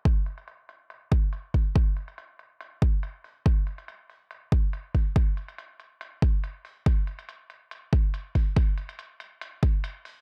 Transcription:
\new DrumStaff \with { instrumentName = "Drums" } \drummode { \time 4/4 \tempo 4 = 141 <hh bd>8 hh16 hh16 hh8 hh8 hh8 <hh bd>8 hh8 <hho bd>8 | <hh bd>8 hh16 hh16 hh8 hh8 hh8 <hh bd>8 hh8 hho8 | <hh bd>8 hh16 hh16 hh8 hho8 hh8 <hh bd>8 hh8 <hho bd>8 | <hh bd>8 hh16 hh16 hh8 hh8 hh8 <hh bd>8 hh8 hho8 |
<hh bd>8 hh16 hh16 hh8 hh8 hh8 <hh bd>8 hh8 <hho bd>8 | <hh bd>8 hh16 hh16 hh8 hh8 hh8 <hh bd>8 hh8 hho8 | }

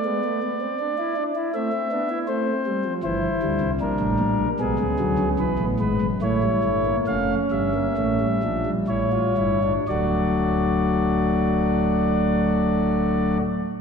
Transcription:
<<
  \new Staff \with { instrumentName = "Pipe organ" } { \time 4/4 \key a \phrygian \tempo 4 = 72 << { d''2 e''4 c''4 | c''4 bes'4 gis'4 b'8 b'8 | cis''4 f''8 e''4. cis''4 | <a fis' d''>1 | } \\ { gis16 a16 b16 c'16 d'16 e'16 d'16 e'16 a16 c'16 d'16 e'16 c'4 | e'4 d'4 b2 | e'4 cis'4 cis'8 d'8 e'16 f'16 e'16 d'16 | d'1 | } >> }
  \new Staff \with { instrumentName = "Pipe organ" } { \clef bass \time 4/4 \key a \phrygian << { b2 c'8 b8 a8 g16 f16 | e8 g4. gis8 fis8 e8 gis8 | a16 g16 a16 bes16 a8 g16 bes16 a16 g16 f16 g4~ g16 | fis1 | } \\ { r1 | <g,, g,>8 <d, d>16 <c, c>16 <bes,, bes,>16 <a,, a,>16 <bes,, bes,>8 <b,, b,>16 <cis, cis>16 <d, d>16 <cis, cis>16 <b,, b,>16 <a,, a,>16 <gis,, gis,>16 <fis,, fis,>16 | <a,, a,>8 <g,, g,>8 <f,, f,>8 <g,, g,>8 <a,, a,>8 <bes,, bes,>8 <a,, a,>8 <g,, g,>8 | <d,, d,>1 | } >> }
>>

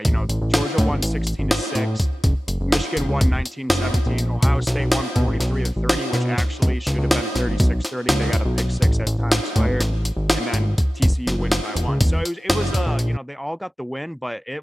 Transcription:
<<
  \new Staff \with { instrumentName = "Analog synth bass" } { \clef bass \time 9/8 \key fis \dorian \tempo 4. = 82 a,,8 a,,16 a,,8 r16 a,16 gis,,16 a,,8. gis,,8 r16 a,8 r8 | fis,,16 r16 fis,,16 fis,,8 r16 e,,16 cis,16 e,,8 r8 fis,,8 r16 ais,,8. | b,,8 b,,16 b,,8 r16 b,16 a,,16 b,,8. a,,8 r16 b,8 r8 | cis,16 r16 cis,16 cis,8 r16 b,,16 gis,,16 b,,8 r8 cis,8 r16 b,,8. |
a,,8 a,,16 a,,8 r16 a,16 gis,,16 a,,8. gis,,8 r16 gis,,8 r8 | fis,,16 r16 fis,,16 fis,,8 r16 e,,16 cis,16 e,,8 r8 fis,,8 r16 ais,,8. | }
  \new DrumStaff \with { instrumentName = "Drums" } \drummode { \time 9/8 <hh bd>8 hh8 <hh sn>8 <hh bd>8 hh8 hh8 <hh sn>8 hh8 <hh bd>8 | <hh bd>8 hh8 <hh sn>8 hh8 <hh bd>8 hh8 <hh sn>8 <hh bd>8 hh8 | <hh bd>8 <hh sn>8 <hh sn>8 <hh bd>8 <hh sn>8 hh8 <hh sn>8 <hh sn>8 <hh bd sn>8 | <hh bd>8 <hh sn>8 <hh sn>8 <hh sn>8 <hh bd>8 <hh sn>8 <hh sn>8 <hh bd>8 <hh sn>8 |
<hh bd>8 hh8 <hh sn>8 <hh bd>8 <hh sn>8 hh8 <hh sn>8 hh8 <hh bd>8 | <hh bd>8 <hh sn>8 <hh sn>8 hh8 <hh bd>8 hh8 <hh sn>8 <hh bd>8 hh8 | }
>>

